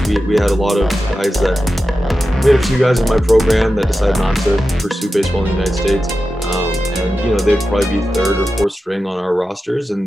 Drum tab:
HH |x---x-o-x--xx-xx|x---x-o-x--xx-xx|x---x-o-x--xx-xx|x---x-x-x--xx-xx|
CP |--------x-------|--------x-------|--------x-------|----------------|
SD |-r-r----o-r--r--|-r-r----or------|-r-r----o-r--r--|----------------|
BD |o--o------------|o--o---------o--|o--o------------|----------------|

HH |x---x-x-x--xx-xx|
CP |----------------|
SD |----------------|
BD |----------------|